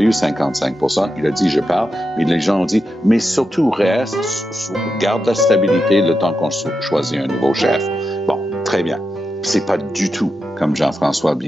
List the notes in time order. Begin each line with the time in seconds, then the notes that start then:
Already playing: A4
0.05 D2 F#4
0.37 C5
1.00 D2
1.32 F#4
1.62 C4
1.91 D2 F#4
2.25 C5
2.86 E2
3.18 F#2
3.51 G2
3.81 A2 G4
4.13 A4
4.75 A2 C5
5.08 G4
5.38 C#5
5.68 A2 C5
5.85 C#5
6.02 G4
6.65 C#3 A4
6.95 B2
7.28 A2 A4
7.58 G2 G4
7.91 G3
8.52 G2
9.15 G3
9.46 G2 G3
9.91 F4
10.41 G2
10.72 F2
11.05 E2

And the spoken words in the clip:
eu 55% Il a dit, je pars. Mais les gens ont dit, mais surtout reste, garde la stabilité le temps qu'on choisit un nouveau chef. Bon, très bien. C'est pas du tout comme Jean-François